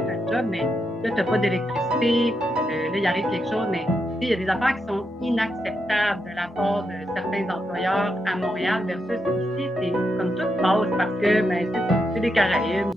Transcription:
grand piano
Already playing: A2 E3 A3 C#4 E4 F#4 G#4 A4 C#5 D#5 E5
0.27 E4 C#5
0.59 E3 A3 C#4 A4 E5
1.10 B4 G#5
1.27 B2 B4 F#5
1.70 B5
1.76 C#5 A5
1.91 B3 C#4 D#4 D#5 B5
2.41 C#5 A5
2.56 B3 C#4 D#4 D#5 B5
3.07 C#5 A5
3.23 B3 C#4 D#4 B4 G#5
3.47 G#5
3.56 A4 F#5
3.87 E2 G#4 E5
4.53 G#3 B3 E4
5.21 G#3 B3 E4
5.50 F#5
5.58 E5
5.67 D#5
5.76 E5
5.89 G#3 B3 E4
6.56 F#2 A4 F#5
7.08 B4 G#5
7.24 F#3 A3 C#4 C#5 A5
7.75 A4 F#5
7.92 F#3 A3 C#4 A4 E5
8.42 F#4 D#5
8.60 F#3 A3 C#4
9.09 E4 C#5
9.25 B2 F#4 C#5
9.76 F#4 D#5
9.93 F#3 B3 D#4 B4
10.43 E4 C#5
10.59 F#3 B3 D#4 F#4 D#5
10.92 D#4 B4
11.25 F#3 B3 D#4 F#4 D#5
11.74 A4 F#5
11.89 E2 G#4 E5
12.37 B4 G#5
12.54 G#3 B3 E4 E5 B5

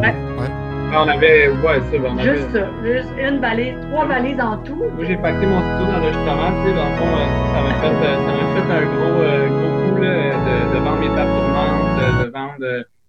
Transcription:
pipe organ
0.08 C#2 C#3 G#4
0.29 C#4
0.50 G#3
0.71 E4
0.92 C2 C3 C5
1.14 A#3
1.35 A#4
1.55 E4
1.77 B1 B2 D#4
1.98 A3
2.20 F#3
2.41 B3
2.64 E1 E2 E4
2.86 E3
3.08 B3
3.30 G#3
3.52 B2
3.73 E3
3.96 B3
4.17 G#3
4.39 B2
4.61 E3
4.83 B3
5.05 G#3
5.26 E1 E2 E3 G#3 B3 B4
6.13 C#5
6.96 B1 B2 F#3 A3 B3 D#5
7.81 C#3 E3 G#3 B3 C#5
8.65 G#4
10.33 A1 A2 E3 F#3 C#4 A4
11.16 C#5
12.02 B1 B2 D#3 F#3 F#4 F#5

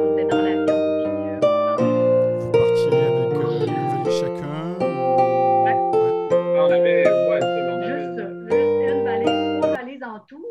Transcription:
steel-string acoustic guitar
Already playing: G2 D#4 G4 A#4
0.31 D#4 F5
0.68 D#5
1.05 G2
1.41 A2 D5
1.78 A#2 F3 D4 F4 C5
2.54 F3 A#4
2.92 C3 A#4
3.30 D3
3.61 A4
3.67 D#3 G4
4.05 F3 A4
4.44 F4
4.80 C4 G4
5.18 G4
5.93 A4
6.30 F3 C5
6.69 F4
7.05 F4 D#5
7.41 F5
8.50 G2 A#4
8.88 G4
9.24 D#4 F5
9.62 D#5

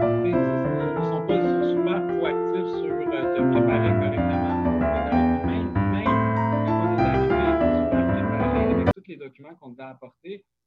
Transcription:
grand piano
Already playing: F4
0.01 A#2 D5
0.33 C3 E4 C5
0.65 D3
0.80 A#4
0.96 E3 A4
1.29 F3 D4 F5
1.44 C4
1.60 D4
1.77 E4
1.93 F4
2.09 G4
2.25 A4
2.73 G4
2.90 F4
3.06 E4
3.23 F4 C5
3.38 C3
3.55 A#2 D5
3.70 A2
3.86 G2 E5
4.17 F2 D4 F5
4.33 G5
4.49 A5
4.65 E2 D5
4.81 D2 E5
4.96 F5
5.12 E2 G5
5.44 F2
5.75 G2
6.06 A2 C4 C6
6.36 A#5
6.52 D4
6.67 E4 A5
6.84 F4
6.98 C2 E4 G5
7.14 G4
7.30 D2 F4 F5
7.45 E4
7.61 E2 D4 E5
7.92 F2 C4
8.09 G2
8.24 A2
8.40 D2 B3
8.55 E2 A3
8.71 F2
8.86 G2 B3 D5

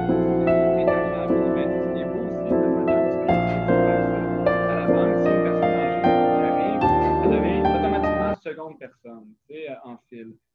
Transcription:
grand piano
Already playing: A#1 F#5
0.08 F#3 C4 E4 A4
0.47 E5
0.88 D5
1.29 F#3 C4 E4 A4
2.50 F#3 C4 E4 A4
2.88 E5
3.28 A#1 F5
3.68 F3 C4 D4 A#4 C5
4.46 D5
4.88 F3 C4 D4 A#4
5.26 D#5
5.62 F5
6.04 F3 C4 D4 A#4 G5
6.81 D#2 A5
7.25 G3 A#3 D4 A4
7.65 G5
8.03 D#5

